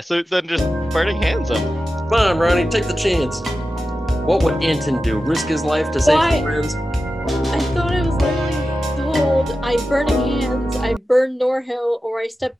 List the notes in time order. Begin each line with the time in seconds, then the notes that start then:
0.56 C#2 D#3 F3 C#4 F4 G#4 C5 D#5, kick, closed hi-hat
0.60 D#4
0.91 closed hi-hat
1.22 C2, kick, closed hi-hat
1.52 D#2 D#3 G3 C#4 D#4 F#4 A#4 D#5, closed hi-hat
1.56 cross-stick
1.60 G4
1.87 closed hi-hat
2.18 G1, kick, closed hi-hat
2.45 G#2 G#3 A#3 B3 F#4 G#4 A#4
2.50 G#1 B3 A#4 D#5, kick, closed hi-hat
2.82 closed hi-hat
3.13 F#1, kick, closed hi-hat
3.45 A#1, cross-stick, closed hi-hat
3.76 F#5 A#5, closed hi-hat
4.08 B1 D#5 F#5, kick, closed hi-hat
4.25 B4 D#5
4.38 C#2 D#3 F3 C#4 F4 G#4, kick, closed hi-hat
4.42 C#4 D#4 C5 D#5
4.73 closed hi-hat
5.04 C2, kick, closed hi-hat
5.35 D#2, cross-stick, closed hi-hat
5.68 closed hi-hat
5.99 F#1, kick, closed hi-hat
6.27 G#1 G#2 F#3 C4 F#4 G#4 A#4 F5, kick, closed hi-hat
6.63 closed hi-hat
6.94 F1, kick, closed hi-hat
7.23 C2 C3 G3 C4 E4 G4 A#4 E5
7.27 snare
7.43 snare
7.59 snare
7.73 mid tom
7.89 A#1, floor tom
8.04 floor tom
8.18 C#2 C#3 F3 C#4 D#4 F4 G#4 C5, kick, crash
8.22 D#5
8.52 closed hi-hat
8.83 closed hi-hat
9.12 D#2 D#3 G3 C#4 D#4 G4 A#4 D5, cross-stick, closed hi-hat
9.23 D#5
9.46 F1, closed hi-hat
9.77 G1, closed hi-hat
10.06 G#1 G#2 G#3 A#3 B3 F#4 G#4 A#4, kick, closed hi-hat
10.10 A#4 D#5
10.15 B3
10.41 closed hi-hat
10.72 closed hi-hat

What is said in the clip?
So then just burning hands him. Come on, Ronnie, take the chance. What would Anton do? Risk his life to save Why- his friends? I thought I was literally told I burning hands, I burn Norhill, or I step